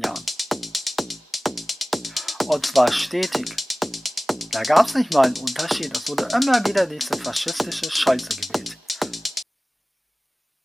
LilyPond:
\new DrumStaff \with { instrumentName = "Drums" } \drummode { \time 4/4 \tempo 4 = 127 <hh bd>16 hh16 hh16 hh16 <hh bd>16 hh16 hh16 hh16 <hh bd>16 hh8 hh16 <hh bd>16 hh16 hh16 hh16 | <hh bd>16 hh16 hh16 hh16 <hh bd>16 hh16 hh16 hh16 <hh bd>16 hh8 hh16 <hh bd>16 hh16 hh16 hh16 | <hh bd>16 hh16 hh16 hh16 <hh bd>16 hh16 hh16 hh16 <hh bd>16 hh8 hh16 <hh bd>16 hh16 hh16 hh16 | <hh bd>16 hh16 hh16 hh16 <hh bd>16 hh16 hh16 hh16 <hh bd>16 hh8 hh16 <hh bd>16 hh16 hh16 hh16 |
<hh bd>16 hh16 hh16 hh16 <hh bd>16 hh16 hh16 hh16 <hh bd>16 hh8 hh16 <hh bd>16 hh16 hh16 hh16 | }